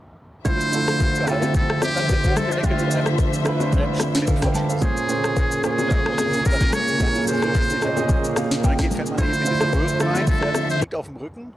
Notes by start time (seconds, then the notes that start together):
0.45 D3 F3 A3 E4 F4 C5 E5, kick, low conga, shaker
0.61 shaker
0.72 D3 A3 E4 F4 A4, shaker
0.88 cross-stick, shaker
1.00 kick, high bongo, shaker
1.15 shaker
1.27 D3 A3 E4 F4 G4 A4, cross-stick, shaker
1.42 low bongo, shaker
1.55 A4, kick, low conga, shaker
1.70 cross-stick
1.82 G4, cross-stick, low bongo, shaker
1.97 shaker
2.09 kick, high bongo, shaker
2.24 kick, shaker
2.36 A4, cross-stick, high bongo, low conga, shaker
2.52 F4, shaker
2.58 G4
2.63 D3 A3 F4 G4 E5, kick, low conga, shaker
2.79 shaker
2.91 shaker
3.06 cross-stick, shaker
3.18 kick, high bongo, shaker
3.33 shaker
3.45 D3 A3 E4 F4 B4, cross-stick, shaker
3.60 D3 A3 E4 F4 C5, low bongo, shaker
3.73 kick, low conga, shaker
4.00 cross-stick, low bongo, shaker
4.15 snare, shaker
4.27 A4 F5, kick, high bongo, shaker
4.42 B4 G5, kick, cross-stick, snare, shaker
4.54 C5 A5, high bongo, low conga, shaker
4.70 A4 F5, shaker
4.81 A#2 C#3 A#3 C#4 G#4 C5, kick, low conga, shaker
4.97 shaker
5.08 A#2 A#3 C#4 G#4 C5, shaker
5.24 cross-stick, shaker
5.37 kick, high bongo, shaker
5.52 shaker
5.63 A#2 A#3 C#4 G#4 C5, cross-stick, shaker
5.78 low bongo, shaker
5.91 kick, low conga, shaker
6.06 cross-stick
6.18 cross-stick, low bongo, shaker
6.33 shaker
6.46 A#4, kick, high bongo, shaker
6.61 kick, shaker
6.73 C#5, cross-stick, high bongo, low conga, shaker
6.88 shaker
6.99 A#2 A#3 C#4 G#4 A4, kick, low conga, shaker
7.09 A#4
7.15 shaker
7.28 C5, shaker
7.42 cross-stick, shaker
7.55 kick, high bongo, shaker
7.70 shaker
7.81 A#2 A#3 C#4 G#4 D#5, cross-stick, shaker
7.96 A#2 A#3 C#4 G#4 D#5, low bongo, shaker
8.09 kick, low conga, shaker
8.24 shaker
8.36 F5, cross-stick, low bongo, shaker
8.51 snare, shaker
8.64 G5, kick, high bongo, shaker
8.79 kick, cross-stick, snare, shaker
8.91 high bongo, low conga, shaker
9.06 shaker
9.17 D3 F3 A3 E4 F4 C5 E5, kick, low conga, shaker
9.33 shaker
9.45 D3 A3 E4 F4 C5, shaker
9.61 cross-stick, shaker
9.73 kick, high bongo, shaker
9.88 shaker
9.99 D3 A3 E4 F4 A4 C5, cross-stick, shaker
10.15 low bongo, shaker
10.27 A4, kick, low conga, shaker
10.43 cross-stick
10.54 cross-stick, low bongo, shaker
10.70 C5, shaker